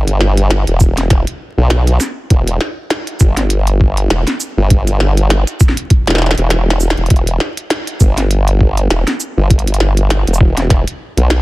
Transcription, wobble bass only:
Already playing: G1
0.68 E1
1.58 B1
2.31 E1
3.21 G1
4.11 E1
4.57 G1
6.08 E1
6.38 E1
6.98 E1
7.11 E1
8.01 G1
8.90 E1
9.37 G1
10.27 E1
11.17 B1

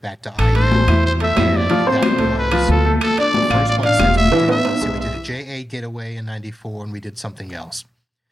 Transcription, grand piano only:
0.54 A3 A4
0.88 E4 E5
1.21 A3 A4
1.37 E4 E5
1.70 F3 F4
1.87 C4 C5
2.19 A3 A4
2.52 F3 F4
2.85 A3 A4
3.18 D4 D5
3.50 F4 F5
3.83 D4 D5
3.99 F4 F5
4.32 E3 E4
4.49 B3 B4
4.82 G#3 G#4
5.14 E3 E4
5.47 G#3 G#4

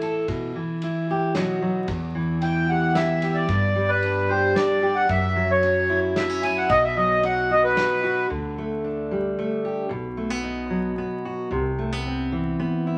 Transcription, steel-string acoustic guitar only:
Already playing: A2 E3 E4
0.03 A4
0.28 B2
0.55 E3
0.83 E4
1.11 G4
1.35 B2 F#3 B3 D#4 F#4
1.62 F#3
1.88 E2
2.15 E3
2.43 E4
2.70 G4
2.96 E4
3.23 G4
3.49 G2
3.75 G3
4.04 D4
4.30 G4
4.56 D4
4.83 G4
5.09 F#2
5.36 F#3
5.63 C#4
5.90 E4
6.16 B3
6.29 C#4
6.44 E4
6.69 B2
6.97 F#3
7.24 D#4
7.51 F#4
7.77 D#4
8.04 F#4
8.30 D3
8.58 A3
8.84 D4
9.11 G3
9.39 A3
9.65 G4
9.89 B2
10.17 A3
10.30 B3
10.44 D#4
10.70 F#3
10.98 B3
11.25 F#4
11.52 C3
11.78 A3
11.92 B3
12.06 C4
12.32 E3
12.60 B3
12.87 E4

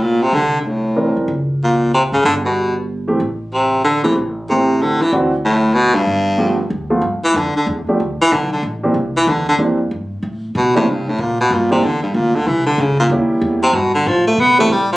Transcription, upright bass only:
Already playing: C2
0.33 C2
1.17 C2
1.28 C#2
2.12 G#1
2.25 G1
3.20 A1
4.15 A1
5.00 muted upright bass stroke
5.12 D2
5.96 muted upright bass stroke
6.07 G1
6.70 D2
7.01 G2
7.23 muted upright bass stroke
7.34 F2
7.55 muted upright bass stroke
7.67 E2
7.87 muted upright bass stroke
8.00 D2
8.21 muted upright bass stroke
8.32 B1
8.63 A1
8.94 C2
9.27 E2
9.59 F2
9.91 G2
10.23 A2
10.55 B2
10.86 C3
11.18 A#2
11.50 G2
11.83 E2
12.14 D2
12.47 C2
12.78 C#2
13.09 D#2
13.41 E2
13.73 G2
14.06 A2
14.38 B2
14.69 A2

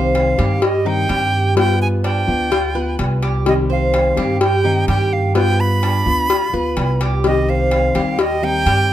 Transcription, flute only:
Already playing: F5
0.64 D#5
0.87 G5
1.58 G5
1.82 G#5
2.05 G5
3.48 D#5
3.72 F5
4.42 G5
4.89 G5
5.13 F5
5.36 G5
5.60 B5
7.26 D#5
7.50 F5
8.20 D#5
8.44 G5

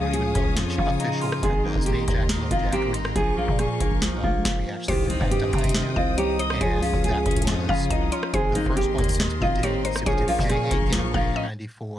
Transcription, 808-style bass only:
Already playing: C#2
0.35 C#2
0.57 F2
0.78 C#3
1.43 G#1
1.75 G#1
2.08 D#2
2.51 G#1
3.16 A#1
3.48 A#2
3.81 A#1
4.02 C#2
4.13 A#1
4.24 A#1
4.88 C2
5.21 G2
5.53 C3
5.96 C2
6.61 C#2
6.93 C#2
7.26 C#2
7.47 F2
7.69 C#3
7.90 C2
8.34 G#1
8.66 G#1
8.99 D#2
9.42 G#1
10.06 A#1
10.39 A#2
10.71 A#1
10.93 C#2
11.03 A#1
11.14 A#1

